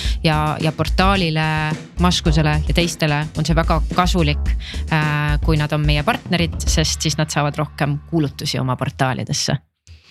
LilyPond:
<<
  \new Staff \with { instrumentName = "Upright bass" } { \clef bass \time 4/4 \key d \major \tempo 4 = 109 d,8 d,16 r4 a,16 d16 r8 d16 r8 d,16 cis,16 | d,8 d,16 r4 fis,16 d16 r8 d16 r8 d,16 cis,16 | d,8 d,16 r4 a,16 d16 r8 d16 r8 d,16 cis,16 | d,1 | }
  \new DrumStaff \with { instrumentName = "Drums" } \drummode { \time 4/4 <hh bd>8 hh16 <hh sn>16 <hh sn>8 <hh bd>16 <hh bd sn>16 hh8 hho16 sn16 <hh sn>8 hh16 sn16 | <hh bd>8 hh16 <hh bd sn>16 <hh sn>8 <hh sn>16 <hh sn>16 hh16 bd16 <hho bd sn>16 bd16 <hh sn>16 bd16 hh8 | <hh bd>8 hh16 <hh sn>16 <hh sn>8 <hh bd>16 <bd sn>16 hh8 <hho bd>16 sn16 sn16 tommh16 toml16 tomfh16 | <bd rb tomfh>4 r4 r4 r4 | }
>>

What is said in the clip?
ja, ja portaalile Maskusele ja teistele on see väga kasulik, äh, kui nad on meie partnerid, sest siis nad saavad rohkem kuulutusi oma portaalidesse.